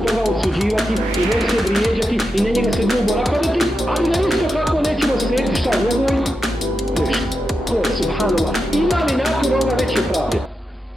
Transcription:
Already playing: detuned saw bass F1
0.00 fm electric piano G4 A#4
0.08 snare, closed hi-hat
0.24 detuned saw bass A1, fm electric piano A3 C4 E4 G4 B4, closed hi-hat
0.43 kick, closed hi-hat, noise sweep
0.52 snare
0.61 kick, closed hi-hat
0.70 detuned saw bass A1, closed hi-hat
0.79 snare, closed hi-hat
0.95 detuned saw bass G1, fm electric piano A3 C4 E4 G4 B4, closed hi-hat
1.14 closed hi-hat
1.23 closed hi-hat
1.32 kick, closed hi-hat
1.41 closed hi-hat
1.49 snare, closed hi-hat
1.58 kick, snare, closed hi-hat
1.67 detuned saw bass A1, closed hi-hat
1.76 snare
1.85 detuned saw bass E1, ambient pad F#4 G4 D5, kick, closed hi-hat
2.02 kick, closed hi-hat, tambourine
2.20 snare, closed hi-hat
2.36 detuned saw bass D1, fm electric piano G3 D4 E4 F#4 B4, snare, closed hi-hat, tambourine
2.54 fm electric piano G3 D4 E4 F#4 B4, closed hi-hat
2.64 closed hi-hat
2.73 kick, closed hi-hat, tambourine
2.80 fm electric piano G3 D4 E4 F#4 B4, tambourine
2.90 snare, closed hi-hat
3.07 fm electric piano G3 D4 E4 F#4 B4, closed hi-hat, tambourine
3.26 detuned saw bass C2, ambient pad D#3 A#4, kick, closed hi-hat
3.35 snare
3.43 kick, closed hi-hat, tambourine
3.52 detuned saw bass C2
3.61 snare, closed hi-hat
3.77 detuned saw bass A#1, fm electric piano A#3 D4 D#4 G4 C5, closed hi-hat, tambourine
3.96 closed hi-hat
4.05 closed hi-hat
4.12 fm electric piano A#3 D4 D#4 G4 C5, kick, closed hi-hat, tambourine
4.23 tambourine
4.32 snare, closed hi-hat
4.41 kick
4.49 detuned saw bass G1, ambient pad A#3 F4 A4, closed hi-hat, tambourine
4.67 kick, closed hi-hat
4.85 kick, closed hi-hat, tambourine
4.94 detuned saw bass G1
5.02 snare, closed hi-hat
5.19 detuned saw bass F1, fm electric piano A3 D4 F4 G4 A#4, snare, closed hi-hat, tambourine
5.36 fm electric piano A3 D4 F4 G4 A#4, closed hi-hat
5.47 closed hi-hat
5.55 kick, closed hi-hat, tambourine
5.63 fm electric piano A3 D4 F4 G4 A#4, tambourine
5.73 snare, closed hi-hat
5.89 detuned saw bass A1, fm electric piano A3 C4 E4 G4 B4, ambient pad C4 G4 B4, closed hi-hat, tambourine
6.08 kick, closed hi-hat
6.17 snare
6.26 kick, closed hi-hat, tambourine
6.35 detuned saw bass A1
6.43 snare, closed hi-hat
6.60 detuned saw bass G1, fm electric piano A3 C4 E4 G4 B4, closed hi-hat, tambourine
6.79 closed hi-hat
6.88 closed hi-hat
6.94 fm electric piano A3 C4 E4, kick, closed hi-hat, tambourine
6.98 fm electric piano G4 B4
7.05 tambourine
7.14 detuned saw bass G1, snare, closed hi-hat
7.23 kick
7.32 detuned saw bass E1, closed hi-hat, tambourine
7.49 detuned saw bass E1, ambient pad D4 F#4, kick, closed hi-hat
7.67 kick, closed hi-hat, tambourine
7.85 snare, closed hi-hat
8.01 detuned saw bass D1, fm electric piano G3 D4 E4 F#4 B4, snare, closed hi-hat, tambourine
8.19 fm electric piano G3 D4 E4 F#4 B4, closed hi-hat
8.29 closed hi-hat
8.38 kick, closed hi-hat, tambourine
8.45 fm electric piano G3 D4 E4 F#4 B4, tambourine
8.55 snare, closed hi-hat
8.72 fm electric piano G3 D4 E4 F#4 B4, closed hi-hat, tambourine
8.90 detuned saw bass C2, ambient pad D#3 A#4 D5, kick, closed hi-hat
9.00 snare
9.08 kick, closed hi-hat, tambourine
9.17 detuned saw bass C2
9.26 snare, closed hi-hat
9.42 detuned saw bass A#1, fm electric piano A#3 D4 D#4 G4 C5, closed hi-hat, tambourine
9.61 closed hi-hat
9.70 closed hi-hat
9.77 fm electric piano A#3 D4 D#4 G4 C5, kick, closed hi-hat, tambourine
9.88 tambourine
9.96 snare, closed hi-hat
10.05 kick
10.14 detuned saw bass G1, ambient pad A#3 F4 A4, closed hi-hat, tambourine
10.32 kick, closed hi-hat

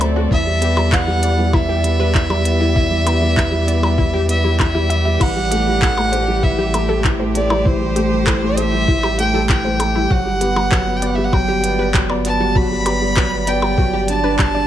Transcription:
Already playing: sub bass D2, string quartet F#3 C4 A4 D5, upright piano F#3 A3 C4
0.01 upright piano C4, closed hi-hat, percussion blips
0.16 upright piano A3, synth arpeggio sound F#4
0.31 sub bass E2, string quartet E3, upright piano E3, synth arpeggio sound E4, violin E5, kick
0.47 upright piano G3
0.58 string quartet B3 G4, upright piano B3, synth arpeggio sound G4, closed hi-hat
0.77 upright piano G3, percussion blips
0.92 upright piano E3, synth arpeggio sound B4, violin F#5, kick, clap
1.07 upright piano G3
1.23 upright piano B3, synth arpeggio sound D5, closed hi-hat
1.38 upright piano G3
1.53 upright piano E3, synth arpeggio sound E4, violin E5, kick, percussion blips
1.69 upright piano G3, synth arpeggio sound G4
1.84 upright piano B3, closed hi-hat
1.99 upright piano G3, synth arpeggio sound B4
2.14 upright piano E3, kick, clap
2.30 upright piano G3, synth arpeggio sound D5, percussion blips
2.45 upright piano B3, closed hi-hat
2.61 upright piano G3, synth arpeggio sound E4
2.75 upright piano E3, synth arpeggio sound E4, kick
2.90 upright piano G3
3.06 upright piano B3, synth arpeggio sound G4, closed hi-hat, percussion blips
3.22 upright piano G3
3.36 upright piano E3, synth arpeggio sound B4, kick, clap
3.52 upright piano G3
3.67 upright piano B3, synth arpeggio sound D5, closed hi-hat
3.83 upright piano G3, percussion blips
3.98 upright piano E3, synth arpeggio sound E4, kick
4.13 upright piano G3, synth arpeggio sound G4
4.28 upright piano B3, violin E5, closed hi-hat
4.44 upright piano G3, synth arpeggio sound E4
4.59 upright piano E3, synth arpeggio sound E4, violin E5, kick, clap, percussion blips
4.75 upright piano G3, synth arpeggio sound E4
4.90 upright piano B3, synth arpeggio sound E5, closed hi-hat
5.05 upright piano G3, synth arpeggio sound E5
5.20 sub bass A1, upright piano E3, synth arpeggio sound E4, violin F#5, kick, crash, percussion blips
5.36 upright piano G3
5.51 upright piano A3, synth arpeggio sound G4, closed hi-hat
5.67 upright piano G3
5.72 string quartet A3
5.82 upright piano E3, synth arpeggio sound A4, kick, clap
5.98 upright piano A3, percussion blips
6.12 upright piano A3, synth arpeggio sound C5, closed hi-hat
6.28 upright piano G3
6.43 upright piano E3, synth arpeggio sound E4, violin E5, kick
6.58 upright piano G3, synth arpeggio sound G4
6.74 upright piano A3, closed hi-hat, percussion blips
6.89 upright piano G3, synth arpeggio sound A4, string quartet C5
7.04 upright piano E3, kick, clap
7.19 upright piano A3, synth arpeggio sound C5
7.35 upright piano A3, violin D5, closed hi-hat
7.50 upright piano G3, synth arpeggio sound E4, percussion blips
7.65 upright piano E3, synth arpeggio sound E4, violin C5, kick
7.81 upright piano G3
7.96 upright piano A3, synth arpeggio sound G4, closed hi-hat
8.12 upright piano G3
8.27 upright piano E3, synth arpeggio sound A4, kick, clap, percussion blips
8.43 upright piano A3
8.57 upright piano A3, synth arpeggio sound C5, violin E5, closed hi-hat
8.73 upright piano G3
8.88 upright piano E3, synth arpeggio sound E4, kick
9.03 upright piano G3, synth arpeggio sound G4, percussion blips
9.19 upright piano A3, violin G5, closed hi-hat
9.34 upright piano G3, synth arpeggio sound A4
9.49 upright piano E3, violin G5, kick, clap
9.65 upright piano A3, synth arpeggio sound C5
9.79 upright piano A3, closed hi-hat, percussion blips
9.95 upright piano G3, synth arpeggio sound E4
10.10 sub bass G1, upright piano F#3, synth arpeggio sound F#4, violin F#5, kick
10.25 upright piano G3
10.41 upright piano B3, synth arpeggio sound G4, closed hi-hat
10.56 upright piano G3, percussion blips
10.66 string quartet B3
10.71 upright piano F#3, synth arpeggio sound B4, kick, clap
10.87 upright piano B3
10.97 violin G5
11.02 upright piano B3, synth arpeggio sound D5, closed hi-hat
11.06 violin F#5
11.15 upright piano G3, violin E5
11.24 violin F#5
11.33 upright piano F#3, synth arpeggio sound F#4, violin G5, kick, percussion blips
11.48 upright piano G3, synth arpeggio sound G4
11.59 string quartet D5
11.64 upright piano B3, closed hi-hat
11.79 upright piano G3, synth arpeggio sound B4
11.94 upright piano F#3, kick, clap
12.10 upright piano B3, synth arpeggio sound D5, percussion blips
12.25 upright piano B3, violin A5, closed hi-hat
12.40 upright piano G3, synth arpeggio sound F#4
12.55 upright piano F#3, synth arpeggio sound F#4, violin B5, kick
12.71 upright piano G3
12.86 upright piano B3, synth arpeggio sound G4, closed hi-hat, percussion blips
13.02 upright piano G3
13.16 upright piano F#3, synth arpeggio sound B4, kick, clap
13.32 upright piano B3
13.47 upright piano B3, synth arpeggio sound D5, violin G5, closed hi-hat
13.62 upright piano G3, percussion blips
13.78 upright piano F#3, synth arpeggio sound F#4, kick
13.93 upright piano G3, synth arpeggio sound G4
14.08 upright piano D4, violin A5, closed hi-hat
14.24 upright piano D4, synth arpeggio sound B4
14.39 upright piano G3, violin A5, kick, clap, percussion blips
14.54 upright piano D4, synth arpeggio sound D5

